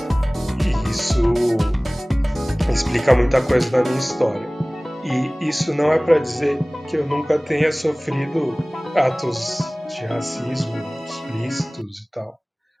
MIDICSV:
0, 0, Header, 1, 8, 480
1, 0, Start_track
1, 0, Tempo, 500000
1, 101, Time_signature, 4, 2, 24, 8
1, 11342, End_track
2, 0, Start_track
2, 0, Title_t, "Violin section"
2, 0, Program_c, 0, 48
2, 3937, Note_on_c, 0, 76, 60
2, 3939, Note_on_c, 0, 66, 66
2, 3941, Note_on_c, 0, 73, 60
2, 5602, Note_off_c, 0, 76, 0
2, 5603, Note_off_c, 0, 66, 0
2, 5604, Note_off_c, 0, 73, 0
2, 5613, Note_on_c, 0, 75, 59
2, 5615, Note_on_c, 0, 71, 60
2, 5618, Note_on_c, 0, 66, 65
2, 7756, Note_off_c, 0, 71, 0
2, 7758, Note_off_c, 0, 66, 0
2, 7781, Note_on_c, 0, 80, 76
2, 7783, Note_on_c, 0, 78, 60
2, 9658, Note_off_c, 0, 75, 0
2, 9682, Note_off_c, 0, 80, 0
2, 9683, Note_off_c, 0, 78, 0
2, 9695, Note_on_c, 0, 88, 61
2, 9696, Note_on_c, 0, 61, 69
2, 9696, Note_on_c, 0, 83, 74
2, 9698, Note_on_c, 0, 73, 62
2, 11342, Note_off_c, 0, 61, 0
2, 11342, Note_off_c, 0, 73, 0
2, 11342, Note_off_c, 0, 83, 0
2, 11342, Note_off_c, 0, 88, 0
2, 11342, End_track
3, 0, Start_track
3, 0, Title_t, "Clean electric guitar"
3, 0, Program_c, 1, 27
3, 3938, Note_on_c, 1, 68, 78
3, 4175, Note_off_c, 1, 68, 0
3, 4178, Note_on_c, 1, 69, 84
3, 4657, Note_off_c, 1, 69, 0
3, 4661, Note_on_c, 1, 71, 88
3, 4892, Note_off_c, 1, 71, 0
3, 4896, Note_on_c, 1, 73, 94
3, 5616, Note_on_c, 1, 66, 72
3, 5640, Note_off_c, 1, 73, 0
3, 6300, Note_off_c, 1, 66, 0
3, 7793, Note_on_c, 1, 68, 77
3, 8022, Note_off_c, 1, 68, 0
3, 8026, Note_on_c, 1, 69, 80
3, 8507, Note_on_c, 1, 71, 81
3, 8517, Note_off_c, 1, 69, 0
3, 8739, Note_off_c, 1, 71, 0
3, 8743, Note_on_c, 1, 73, 91
3, 8979, Note_off_c, 1, 73, 0
3, 8983, Note_on_c, 1, 75, 92
3, 9699, Note_off_c, 1, 75, 0
3, 9703, Note_on_c, 1, 76, 93
3, 11103, Note_off_c, 1, 76, 0
3, 11342, End_track
4, 0, Start_track
4, 0, Title_t, "Clean electric guitar"
4, 0, Program_c, 2, 27
4, 96, Note_on_c, 2, 64, 78
4, 194, Note_off_c, 2, 64, 0
4, 334, Note_on_c, 2, 59, 72
4, 401, Note_off_c, 2, 59, 0
4, 462, Note_on_c, 2, 66, 73
4, 499, Note_off_c, 2, 66, 0
4, 705, Note_on_c, 2, 64, 97
4, 763, Note_off_c, 2, 64, 0
4, 815, Note_on_c, 2, 63, 73
4, 882, Note_off_c, 2, 63, 0
4, 1055, Note_on_c, 2, 76, 78
4, 1154, Note_off_c, 2, 76, 0
4, 1181, Note_on_c, 2, 64, 73
4, 1241, Note_off_c, 2, 64, 0
4, 1424, Note_on_c, 2, 66, 75
4, 1460, Note_off_c, 2, 66, 0
4, 1534, Note_on_c, 2, 64, 98
4, 1601, Note_off_c, 2, 64, 0
4, 1776, Note_on_c, 2, 63, 75
4, 1842, Note_off_c, 2, 63, 0
4, 1904, Note_on_c, 2, 66, 72
4, 1962, Note_off_c, 2, 66, 0
4, 2016, Note_on_c, 2, 61, 78
4, 2114, Note_off_c, 2, 61, 0
4, 2255, Note_on_c, 2, 56, 71
4, 2322, Note_off_c, 2, 56, 0
4, 2382, Note_on_c, 2, 63, 71
4, 2419, Note_off_c, 2, 63, 0
4, 2624, Note_on_c, 2, 61, 99
4, 2682, Note_off_c, 2, 61, 0
4, 2734, Note_on_c, 2, 59, 75
4, 2802, Note_off_c, 2, 59, 0
4, 2977, Note_on_c, 2, 73, 81
4, 3075, Note_off_c, 2, 73, 0
4, 3106, Note_on_c, 2, 61, 73
4, 3163, Note_off_c, 2, 61, 0
4, 3344, Note_on_c, 2, 61, 75
4, 3402, Note_off_c, 2, 61, 0
4, 3457, Note_on_c, 2, 68, 98
4, 3523, Note_off_c, 2, 68, 0
4, 3699, Note_on_c, 2, 61, 77
4, 3738, Note_off_c, 2, 61, 0
4, 3825, Note_on_c, 2, 73, 73
4, 3883, Note_off_c, 2, 73, 0
4, 3934, Note_on_c, 2, 66, 68
4, 4034, Note_off_c, 2, 66, 0
4, 4173, Note_on_c, 2, 61, 65
4, 4241, Note_off_c, 2, 61, 0
4, 4301, Note_on_c, 2, 68, 64
4, 4338, Note_off_c, 2, 68, 0
4, 4541, Note_on_c, 2, 66, 88
4, 4601, Note_off_c, 2, 66, 0
4, 4655, Note_on_c, 2, 64, 63
4, 4722, Note_off_c, 2, 64, 0
4, 4894, Note_on_c, 2, 78, 69
4, 4993, Note_off_c, 2, 78, 0
4, 5023, Note_on_c, 2, 66, 66
4, 5082, Note_off_c, 2, 66, 0
4, 5260, Note_on_c, 2, 68, 65
4, 5298, Note_off_c, 2, 68, 0
4, 5374, Note_on_c, 2, 66, 89
4, 5441, Note_off_c, 2, 66, 0
4, 5614, Note_on_c, 2, 69, 69
4, 5681, Note_off_c, 2, 69, 0
4, 5741, Note_on_c, 2, 73, 63
4, 5801, Note_off_c, 2, 73, 0
4, 5852, Note_on_c, 2, 71, 70
4, 5953, Note_off_c, 2, 71, 0
4, 6094, Note_on_c, 2, 66, 66
4, 6161, Note_off_c, 2, 66, 0
4, 6222, Note_on_c, 2, 73, 66
4, 6259, Note_off_c, 2, 73, 0
4, 6463, Note_on_c, 2, 71, 87
4, 6522, Note_off_c, 2, 71, 0
4, 6575, Note_on_c, 2, 69, 65
4, 6642, Note_off_c, 2, 69, 0
4, 6815, Note_on_c, 2, 83, 71
4, 6914, Note_off_c, 2, 83, 0
4, 6947, Note_on_c, 2, 71, 68
4, 7004, Note_off_c, 2, 71, 0
4, 7186, Note_on_c, 2, 73, 67
4, 7221, Note_off_c, 2, 73, 0
4, 7298, Note_on_c, 2, 71, 88
4, 7363, Note_off_c, 2, 71, 0
4, 7537, Note_on_c, 2, 69, 68
4, 7603, Note_off_c, 2, 69, 0
4, 7667, Note_on_c, 2, 73, 65
4, 7724, Note_off_c, 2, 73, 0
4, 7779, Note_on_c, 2, 64, 72
4, 7876, Note_off_c, 2, 64, 0
4, 8019, Note_on_c, 2, 59, 67
4, 8084, Note_off_c, 2, 59, 0
4, 8143, Note_on_c, 2, 66, 67
4, 8179, Note_off_c, 2, 66, 0
4, 8381, Note_on_c, 2, 64, 89
4, 8441, Note_off_c, 2, 64, 0
4, 8492, Note_on_c, 2, 63, 68
4, 8560, Note_off_c, 2, 63, 0
4, 8733, Note_on_c, 2, 76, 73
4, 8833, Note_off_c, 2, 76, 0
4, 8863, Note_on_c, 2, 64, 66
4, 8922, Note_off_c, 2, 64, 0
4, 9104, Note_on_c, 2, 66, 68
4, 9140, Note_off_c, 2, 66, 0
4, 9216, Note_on_c, 2, 64, 91
4, 9283, Note_off_c, 2, 64, 0
4, 9457, Note_on_c, 2, 63, 68
4, 9523, Note_off_c, 2, 63, 0
4, 9584, Note_on_c, 2, 66, 67
4, 9642, Note_off_c, 2, 66, 0
4, 9697, Note_on_c, 2, 61, 72
4, 9795, Note_off_c, 2, 61, 0
4, 9935, Note_on_c, 2, 56, 67
4, 10002, Note_off_c, 2, 56, 0
4, 10063, Note_on_c, 2, 63, 67
4, 10100, Note_off_c, 2, 63, 0
4, 10300, Note_on_c, 2, 61, 88
4, 10360, Note_off_c, 2, 61, 0
4, 10413, Note_on_c, 2, 59, 68
4, 10481, Note_off_c, 2, 59, 0
4, 10653, Note_on_c, 2, 73, 74
4, 10753, Note_off_c, 2, 73, 0
4, 10787, Note_on_c, 2, 61, 70
4, 10844, Note_off_c, 2, 61, 0
4, 11025, Note_on_c, 2, 61, 94
4, 11111, Note_off_c, 2, 61, 0
4, 11137, Note_on_c, 2, 68, 75
4, 11203, Note_off_c, 2, 68, 0
4, 11342, End_track
5, 0, Start_track
5, 0, Title_t, "Tine electric piano"
5, 0, Program_c, 3, 4
5, 332, Note_on_c, 3, 52, 75
5, 335, Note_on_c, 3, 56, 70
5, 336, Note_on_c, 3, 63, 72
5, 339, Note_on_c, 3, 66, 82
5, 481, Note_off_c, 3, 52, 0
5, 483, Note_off_c, 3, 56, 0
5, 484, Note_off_c, 3, 63, 0
5, 485, Note_off_c, 3, 66, 0
5, 568, Note_on_c, 3, 52, 77
5, 573, Note_on_c, 3, 56, 71
5, 588, Note_on_c, 3, 66, 85
5, 2001, Note_off_c, 3, 52, 0
5, 2004, Note_off_c, 3, 56, 0
5, 2011, Note_off_c, 3, 66, 0
5, 2252, Note_on_c, 3, 52, 78
5, 2257, Note_on_c, 3, 59, 74
5, 2258, Note_on_c, 3, 61, 72
5, 2262, Note_on_c, 3, 68, 88
5, 2401, Note_off_c, 3, 52, 0
5, 2404, Note_off_c, 3, 59, 0
5, 2405, Note_off_c, 3, 61, 0
5, 2407, Note_off_c, 3, 68, 0
5, 2488, Note_on_c, 3, 52, 88
5, 2494, Note_on_c, 3, 59, 80
5, 2501, Note_on_c, 3, 61, 78
5, 2508, Note_on_c, 3, 68, 98
5, 3557, Note_off_c, 3, 52, 0
5, 3560, Note_off_c, 3, 59, 0
5, 3563, Note_off_c, 3, 61, 0
5, 3567, Note_off_c, 3, 68, 0
5, 3583, Note_on_c, 3, 52, 88
5, 3583, Note_on_c, 3, 59, 80
5, 3589, Note_on_c, 3, 61, 80
5, 3591, Note_on_c, 3, 68, 95
5, 3671, Note_off_c, 3, 52, 0
5, 3671, Note_off_c, 3, 59, 0
5, 3674, Note_off_c, 3, 61, 0
5, 3675, Note_off_c, 3, 68, 0
5, 3693, Note_on_c, 3, 54, 95
5, 3695, Note_on_c, 3, 61, 84
5, 3699, Note_on_c, 3, 64, 83
5, 3702, Note_on_c, 3, 73, 100
5, 3926, Note_on_c, 3, 52, 68
5, 3928, Note_off_c, 3, 61, 0
5, 3933, Note_on_c, 3, 57, 61
5, 3939, Note_on_c, 3, 61, 62
5, 3945, Note_on_c, 3, 66, 72
5, 4150, Note_off_c, 3, 54, 0
5, 4153, Note_off_c, 3, 64, 0
5, 4155, Note_off_c, 3, 73, 0
5, 5586, Note_off_c, 3, 52, 0
5, 5590, Note_off_c, 3, 57, 0
5, 5593, Note_off_c, 3, 61, 0
5, 5596, Note_off_c, 3, 66, 0
5, 5609, Note_on_c, 3, 42, 68
5, 5614, Note_on_c, 3, 51, 63
5, 5618, Note_on_c, 3, 59, 61
5, 5624, Note_on_c, 3, 61, 60
5, 5627, Note_on_c, 3, 69, 77
5, 7748, Note_off_c, 3, 42, 0
5, 7751, Note_off_c, 3, 51, 0
5, 7753, Note_off_c, 3, 59, 0
5, 7756, Note_off_c, 3, 61, 0
5, 7757, Note_off_c, 3, 69, 0
5, 7770, Note_on_c, 3, 52, 70
5, 7776, Note_on_c, 3, 54, 65
5, 7790, Note_on_c, 3, 66, 77
5, 9669, Note_off_c, 3, 52, 0
5, 9671, Note_off_c, 3, 54, 0
5, 9678, Note_off_c, 3, 66, 0
5, 9689, Note_on_c, 3, 52, 71
5, 9695, Note_on_c, 3, 59, 67
5, 9702, Note_on_c, 3, 61, 63
5, 9706, Note_on_c, 3, 68, 78
5, 11342, Note_off_c, 3, 52, 0
5, 11342, Note_off_c, 3, 59, 0
5, 11342, Note_off_c, 3, 61, 0
5, 11342, Note_off_c, 3, 68, 0
5, 11342, End_track
6, 0, Start_track
6, 0, Title_t, "Slap bass"
6, 0, Program_c, 4, 36
6, 99, Note_on_c, 4, 28, 97
6, 422, Note_off_c, 4, 28, 0
6, 462, Note_on_c, 4, 35, 82
6, 552, Note_off_c, 4, 35, 0
6, 817, Note_on_c, 4, 35, 81
6, 918, Note_off_c, 4, 35, 0
6, 1187, Note_on_c, 4, 28, 89
6, 1275, Note_off_c, 4, 28, 0
6, 1668, Note_on_c, 4, 35, 80
6, 1755, Note_off_c, 4, 35, 0
6, 1781, Note_on_c, 4, 28, 87
6, 1880, Note_off_c, 4, 28, 0
6, 2021, Note_on_c, 4, 37, 96
6, 2343, Note_off_c, 4, 37, 0
6, 2386, Note_on_c, 4, 32, 82
6, 2474, Note_off_c, 4, 32, 0
6, 2745, Note_on_c, 4, 35, 79
6, 2842, Note_off_c, 4, 35, 0
6, 3350, Note_on_c, 4, 37, 98
6, 3436, Note_off_c, 4, 37, 0
6, 11342, End_track
7, 0, Start_track
7, 0, Title_t, "Muted slap bass strokes"
7, 1059, Note_on_c, 9, 29, 43
7, 1155, Note_off_c, 9, 29, 0
7, 11342, End_track
8, 0, Start_track
8, 0, Title_t, "Drums"
8, 98, Note_on_c, 9, 36, 104
8, 101, Note_on_c, 9, 42, 61
8, 194, Note_off_c, 9, 36, 0
8, 197, Note_off_c, 9, 42, 0
8, 220, Note_on_c, 9, 56, 78
8, 316, Note_off_c, 9, 56, 0
8, 330, Note_on_c, 9, 46, 106
8, 426, Note_off_c, 9, 46, 0
8, 467, Note_on_c, 9, 42, 72
8, 563, Note_off_c, 9, 42, 0
8, 573, Note_on_c, 9, 56, 60
8, 577, Note_on_c, 9, 42, 60
8, 578, Note_on_c, 9, 36, 111
8, 582, Note_on_c, 9, 38, 103
8, 669, Note_off_c, 9, 56, 0
8, 673, Note_off_c, 9, 42, 0
8, 674, Note_off_c, 9, 36, 0
8, 678, Note_off_c, 9, 38, 0
8, 819, Note_on_c, 9, 46, 102
8, 915, Note_off_c, 9, 46, 0
8, 938, Note_on_c, 9, 42, 73
8, 952, Note_on_c, 9, 56, 88
8, 1034, Note_off_c, 9, 42, 0
8, 1048, Note_off_c, 9, 56, 0
8, 1059, Note_on_c, 9, 36, 106
8, 1060, Note_on_c, 9, 42, 59
8, 1155, Note_off_c, 9, 36, 0
8, 1156, Note_off_c, 9, 42, 0
8, 1299, Note_on_c, 9, 46, 108
8, 1305, Note_on_c, 9, 56, 65
8, 1395, Note_off_c, 9, 46, 0
8, 1401, Note_off_c, 9, 56, 0
8, 1426, Note_on_c, 9, 42, 67
8, 1522, Note_off_c, 9, 42, 0
8, 1528, Note_on_c, 9, 42, 67
8, 1530, Note_on_c, 9, 38, 103
8, 1540, Note_on_c, 9, 36, 104
8, 1624, Note_off_c, 9, 42, 0
8, 1626, Note_off_c, 9, 38, 0
8, 1636, Note_off_c, 9, 36, 0
8, 1776, Note_on_c, 9, 46, 97
8, 1781, Note_on_c, 9, 56, 83
8, 1872, Note_off_c, 9, 46, 0
8, 1877, Note_off_c, 9, 56, 0
8, 1909, Note_on_c, 9, 42, 69
8, 2005, Note_off_c, 9, 42, 0
8, 2021, Note_on_c, 9, 36, 106
8, 2022, Note_on_c, 9, 42, 59
8, 2117, Note_off_c, 9, 36, 0
8, 2118, Note_off_c, 9, 42, 0
8, 2154, Note_on_c, 9, 56, 81
8, 2250, Note_off_c, 9, 56, 0
8, 2259, Note_on_c, 9, 46, 99
8, 2355, Note_off_c, 9, 46, 0
8, 2387, Note_on_c, 9, 42, 75
8, 2483, Note_off_c, 9, 42, 0
8, 2500, Note_on_c, 9, 42, 65
8, 2501, Note_on_c, 9, 36, 108
8, 2504, Note_on_c, 9, 56, 65
8, 2507, Note_on_c, 9, 38, 105
8, 2596, Note_off_c, 9, 42, 0
8, 2597, Note_off_c, 9, 36, 0
8, 2600, Note_off_c, 9, 56, 0
8, 2603, Note_off_c, 9, 38, 0
8, 2738, Note_on_c, 9, 46, 93
8, 2834, Note_off_c, 9, 46, 0
8, 2867, Note_on_c, 9, 56, 84
8, 2870, Note_on_c, 9, 42, 79
8, 2963, Note_off_c, 9, 56, 0
8, 2966, Note_off_c, 9, 42, 0
8, 2981, Note_on_c, 9, 36, 108
8, 2982, Note_on_c, 9, 42, 65
8, 3077, Note_off_c, 9, 36, 0
8, 3078, Note_off_c, 9, 42, 0
8, 3218, Note_on_c, 9, 46, 92
8, 3224, Note_on_c, 9, 56, 62
8, 3314, Note_off_c, 9, 46, 0
8, 3320, Note_off_c, 9, 56, 0
8, 3348, Note_on_c, 9, 42, 71
8, 3444, Note_off_c, 9, 42, 0
8, 3455, Note_on_c, 9, 42, 64
8, 3465, Note_on_c, 9, 38, 112
8, 3551, Note_off_c, 9, 42, 0
8, 3561, Note_off_c, 9, 38, 0
8, 3695, Note_on_c, 9, 46, 97
8, 3700, Note_on_c, 9, 56, 87
8, 3791, Note_off_c, 9, 46, 0
8, 3796, Note_off_c, 9, 56, 0
8, 3831, Note_on_c, 9, 42, 74
8, 3927, Note_off_c, 9, 42, 0
8, 4417, Note_on_c, 9, 38, 115
8, 4513, Note_off_c, 9, 38, 0
8, 5134, Note_on_c, 9, 46, 100
8, 5230, Note_off_c, 9, 46, 0
8, 5380, Note_on_c, 9, 38, 112
8, 5476, Note_off_c, 9, 38, 0
8, 6092, Note_on_c, 9, 46, 97
8, 6188, Note_off_c, 9, 46, 0
8, 6340, Note_on_c, 9, 38, 108
8, 6436, Note_off_c, 9, 38, 0
8, 6586, Note_on_c, 9, 46, 99
8, 6682, Note_off_c, 9, 46, 0
8, 7056, Note_on_c, 9, 46, 91
8, 7152, Note_off_c, 9, 46, 0
8, 7299, Note_on_c, 9, 38, 107
8, 7395, Note_off_c, 9, 38, 0
8, 7533, Note_on_c, 9, 46, 100
8, 7629, Note_off_c, 9, 46, 0
8, 8021, Note_on_c, 9, 46, 98
8, 8117, Note_off_c, 9, 46, 0
8, 8244, Note_on_c, 9, 38, 98
8, 8340, Note_off_c, 9, 38, 0
8, 8975, Note_on_c, 9, 46, 97
8, 9071, Note_off_c, 9, 46, 0
8, 9212, Note_on_c, 9, 38, 107
8, 9308, Note_off_c, 9, 38, 0
8, 9462, Note_on_c, 9, 46, 100
8, 9558, Note_off_c, 9, 46, 0
8, 9941, Note_on_c, 9, 46, 105
8, 10037, Note_off_c, 9, 46, 0
8, 10174, Note_on_c, 9, 38, 103
8, 10270, Note_off_c, 9, 38, 0
8, 10428, Note_on_c, 9, 46, 101
8, 10524, Note_off_c, 9, 46, 0
8, 10899, Note_on_c, 9, 46, 101
8, 10995, Note_off_c, 9, 46, 0
8, 11131, Note_on_c, 9, 38, 100
8, 11227, Note_off_c, 9, 38, 0
8, 11342, End_track
0, 0, End_of_file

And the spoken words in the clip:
e isso explica muita coisa da minha história. E isso não é para dizer que eu nunca tenha sofrido atos de racismo explícitos e tal,